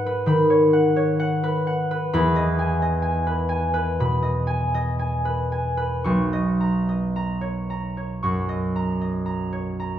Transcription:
Already playing: G#2 F#3 D#4 A#4 C#5 D#5 F#5 A#5 B5
0.06 B4
0.26 D#3 B5
0.50 C#5
0.73 F#5
0.96 C#5
1.20 F#5
1.44 B4
1.67 F#5
1.91 B4
2.13 E2 B5
2.36 D#5
2.59 G#5
2.82 D#5
3.02 G#5
3.27 B4
3.49 G#5
3.74 B4
4.00 B2 B5
4.23 D#5
4.47 G#5
4.74 D#5
4.99 G#5
5.25 B4
5.52 G#5
5.77 B4
6.04 B1 C#6
6.33 D#5
6.61 A#5
6.89 D#5
7.16 A#5
7.41 C#5
7.70 A#5
7.97 C#5
8.23 F#2 C#6
8.49 D#5
8.76 A#5
9.01 D#5
9.26 A#5
9.53 C#5
9.80 A#5

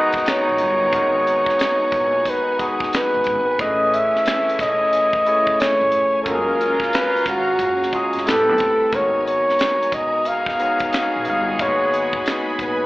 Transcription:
Already playing: D#3 G#3 B3 D#4 F#4 A#4 B4 D#5 F#5 G#5 A#5
0.12 kick, closed hi-hat
0.17 snare
0.26 C#5, finger snap, snare, closed hi-hat
0.49 A#1
0.58 G1, closed hi-hat
0.93 G#1 G#3 B3 D#4 F#4 A#4, kick, closed hi-hat
1.27 closed hi-hat
1.46 muted upright bass stroke, kick, snare
1.59 finger snap, snare, closed hi-hat
1.81 muted upright bass stroke
1.92 A#1, kick, closed hi-hat
2.25 B4, kick, closed hi-hat
2.59 G#3 B3 D#4 F#4 G#4, kick, closed hi-hat
2.80 kick, snare
2.93 B4, finger snap, snare, closed hi-hat
3.14 G#1
3.24 G#1, kick, closed hi-hat
3.58 A1 E3 A3 C#4 E4 G#4 B4 C#5 D#5, kick, closed hi-hat
3.94 E5, closed hi-hat
4.15 muted upright bass stroke, snare
4.26 finger snap, snare, closed hi-hat
4.48 muted upright bass stroke, closed hi-hat
4.59 B1 D#5, kick, snare, closed hi-hat
4.93 closed hi-hat
5.13 kick
5.26 A3 C#4 E4 G#4 C#5, closed hi-hat
5.47 kick
5.60 C#5, finger snap, snare, closed hi-hat
5.81 A1
5.92 F1, closed hi-hat
6.23 F#1 G#3 C#4 F4 A4 C#5 F5 A#5, kick, closed hi-hat
6.27 F4 F#4 A4 A#4
6.35 G#4
6.61 closed hi-hat
6.80 muted upright bass stroke, kick, snare
6.93 B4, finger snap, snare, closed hi-hat
7.15 muted upright bass stroke, closed hi-hat
7.26 G#1 F#4, kick, closed hi-hat
7.59 F#1, kick, closed hi-hat
7.83 snare
7.92 G#3 C#4 F4 F#4 G#4, kick, closed hi-hat
8.13 F1, closed hi-hat
8.17 snare
8.24 A1 G3 A3 B3 C4 E4 G4 A4 G5 B5, closed hi-hat
8.29 B4, finger snap, snare
8.33 C4
8.49 B1
8.58 G1, kick, closed hi-hat
8.92 G#1 G#3 A#3 B3 D#4 F#4 A#4 C#5 G#5 A#5, kick, closed hi-hat
8.99 B3
9.27 C#5, closed hi-hat
9.49 muted upright bass stroke, snare
9.59 finger snap, snare, closed hi-hat
9.83 muted upright bass stroke, closed hi-hat
9.92 B1 D#5, kick, closed hi-hat
10.25 G#3 B3 D#4 G#4 F5, closed hi-hat
10.46 kick, snare
10.59 G#3 B3 D#4 F#4 C#5, closed hi-hat
10.79 kick, closed hi-hat
10.93 finger snap, snare, closed hi-hat
11.16 A#1
11.25 G1 F5, closed hi-hat
11.59 G#1 G#3 A#3 D#4 F#4 C#5 B5, kick, closed hi-hat
11.67 B3
11.94 closed hi-hat
12.13 muted upright bass stroke, kick
12.26 finger snap, snare, closed hi-hat
12.49 muted upright bass stroke
12.59 A#1 B4, kick, closed hi-hat

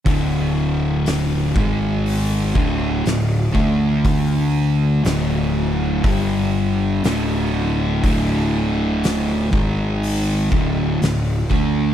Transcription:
0.06 D1 D2 A2 D3, kick, open hi-hat
1.06 snare, open hi-hat
1.54 G#1 G#2 D#3 G#3, kick
2.06 open hi-hat
2.54 D1 D2 A2 D3, kick
3.04 D1 D2 A2, snare, open hi-hat
3.53 D2 D3 A3 D4, kick
4.05 kick, open hi-hat
5.04 D1 D2 A2 D3, snare, open hi-hat
6.03 G1 G2 D3 G3, kick, open hi-hat
7.04 D1 D2 A2 D3, snare, open hi-hat
8.03 D1 D2 A2 D3, kick, open hi-hat
9.03 snare, open hi-hat
9.52 G#1 G#2 D#3 G#3, kick
10.03 open hi-hat
10.51 D1 D2 A2 D3, kick
11.01 D1 D2 A2, snare, open hi-hat
11.49 D2 D3 A3 D4, kick

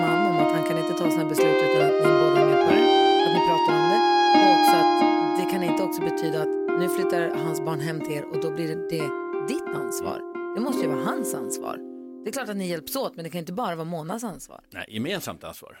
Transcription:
Already playing: D#4 F5
0.07 F4
0.32 F5
0.39 D#4 D#5
1.04 D#4
1.38 G4 C5
1.80 F5
1.89 D#5
2.04 F4
2.35 G4 F5
2.42 D#5
2.52 F5
2.61 G#5
2.69 D#4 G5
3.19 G#5
3.35 D#4 A#5
3.68 F4 G#5
4.34 D#4
4.67 F4
5.01 D#4
5.68 D#4
6.01 G4
6.68 F4
7.02 G4
7.34 D#4
8.00 D#4
8.33 G4
9.00 F4
9.33 G4
9.66 F4
10.35 F4
10.68 C4
10.72 D#4
10.76 G4
10.80 C5

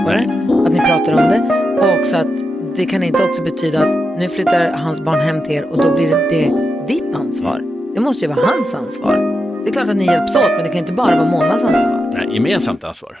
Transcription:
Already playing: G3 G#3 C4 D#4 F4 G4 D5 G#5
0.49 B3 C#4 D#4 F4 G4
0.58 G#4
0.79 G#5
0.84 G5
1.13 A#3 C4 D4
1.17 E4 G4 F5
1.24 F4
1.50 D#5
1.77 C#5
1.83 D5
3.14 C5
3.76 G#3 C4 D#4
3.80 F4 G4 D#5
4.47 F5
5.13 D#5
5.76 B3 C#4 D#4 F4 G#4 C#5
6.12 D5
6.41 A#3 C4 D4
6.45 F4 F#4
6.53 G4
8.37 B4
8.43 C5
9.04 G#3 C4 D#4
9.09 F4 G4 D#5
10.08 F5
10.35 D5
10.42 D#5
11.04 B3 C#4 D#4 F4 G#4 F5
11.41 D#5
11.67 A#3 C4 D4 E5
11.72 F4 G4 F5

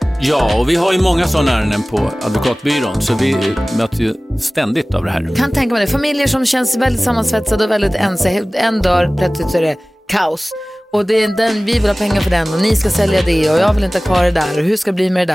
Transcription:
0.01 G1 B3 E4 F4 A4, kick, closed hi-hat
0.15 closed hi-hat
0.26 open hi-hat
0.39 G1 B3 E4 F4 D5, cross-stick, closed hi-hat
0.50 kick, clap, closed hi-hat
0.64 closed hi-hat
0.74 B3 E4 F4 A4, open hi-hat
0.88 closed hi-hat
0.99 F1, kick, closed hi-hat
1.12 F2 B3 E4 F4 A4, closed hi-hat
1.24 D2, open hi-hat
1.37 B3 E4 F4 A4, closed hi-hat
1.48 kick, clap, closed hi-hat
1.61 G1 C4 D4 E4 A4, closed hi-hat
1.72 open hi-hat
1.86 closed hi-hat
1.96 C2 C4 D4 E4 A4, closed hi-hat
2.10 closed hi-hat
2.21 open hi-hat
2.34 C2 C4 D4 E4 D5, cross-stick, closed hi-hat
2.45 clap, closed hi-hat
2.59 closed hi-hat
2.69 C4 D4 E4 A4 C5, open hi-hat
2.83 closed hi-hat
2.94 A1, closed hi-hat
3.07 A2 C4 D4 E4 A4, clap, open hi-hat
3.19 G2, open hi-hat
3.32 C4 D4 E4 A4 E5, closed hi-hat
3.43 clap, closed hi-hat
3.56 C2 C4 D4 E4 A4, cross-stick, closed hi-hat
3.68 open hi-hat
3.81 closed hi-hat
3.91 A1 C4 D4 G4 B4
4.29 A1 C4 D4 G4 D5
4.65 C4 D4 G4 B4
4.89 G1
5.02 G2 C4 D4 G4 B4
5.14 E2
5.27 C4 D4 G4 A4 B4
5.51 A1 C4 D4 G4 B4
5.87 A1 C4 D4 G4 B4
6.25 A1 C4 D4 G4 D5
6.60 C4 D4 G4 B4
6.85 G1
6.97 G2 C4 D4 G4 B4
7.09 E2
7.22 C4 D4 G4 B4
7.34 C5
7.46 A1 B3 E4 F4 A4
7.81 G1 B3 E4 F4 A4
8.19 G1 B3 E4 F4 D5
8.54 B3 E4 F4 A4
8.79 F1
8.93 F2 B3 E4 F4 A4
9.04 D2
9.17 B3 E4 F4 A4
9.41 G1 C4 D4 E4 A4
10.51 C5
11.13 E5
11.48 snare
11.72 A1 C4 D4 G4 B4, kick, closed hi-hat, crash
11.86 closed hi-hat
11.97 open hi-hat, ride
12.10 A1 C4 D4 G4 D5, cross-stick, closed hi-hat
12.21 kick, clap, closed hi-hat
12.35 closed hi-hat
12.45 C4 D4 G4 B4, open hi-hat, ride
12.59 closed hi-hat
12.70 G1, kick, closed hi-hat
12.83 G2 C4 D4 G4 B4, open hi-hat
12.94 E2, open hi-hat, ride
13.07 C4 D4 G4 A4 B4, closed hi-hat
13.19 kick, clap, closed hi-hat
13.32 C4 D4 G4 B4, closed hi-hat
13.43 A2, open hi-hat, ride
13.57 A2, closed hi-hat
13.67 A1 C4 D4 G4 B4, kick, closed hi-hat
13.81 closed hi-hat
13.92 open hi-hat, ride
14.05 A1 C4 D4 G4 D5, cross-stick, closed hi-hat
14.16 kick, clap, closed hi-hat
14.30 closed hi-hat
14.40 C4 D4 G4 B4, open hi-hat, ride
14.54 closed hi-hat

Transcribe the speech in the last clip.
Ja, och vi har ju många sådana ärenden på advokatbyrån, så vi möts ju ständigt av det här. Kan tänka mig det. Familjer som känns väldigt sammansvetsade och väldigt ense. En dör, plötsligt så är det kaos. Och det är den, vi vill ha pengar för den och ni ska sälja det och jag vill inte ha kvar det där och hur ska det bli med det